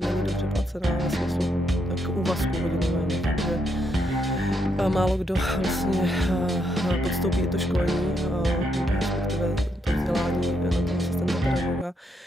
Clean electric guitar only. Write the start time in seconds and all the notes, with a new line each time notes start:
Already playing: G2
0.84 D2
1.13 F2
2.40 C3
2.54 F2
3.24 D2
3.94 F2
4.08 C3
4.37 G2
5.36 D2
5.64 F2
6.90 C3
7.06 F2
7.76 D2
8.46 F2
8.61 C3
8.88 G2
9.87 D2
10.16 F2
11.42 C3
11.57 F2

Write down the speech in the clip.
není dobře placená ve smyslu k úvazku hodinovému, takže málo kdo vlastně podstoupí i to školení, nebo respektive to vzdělání na toho asistenta pedagoga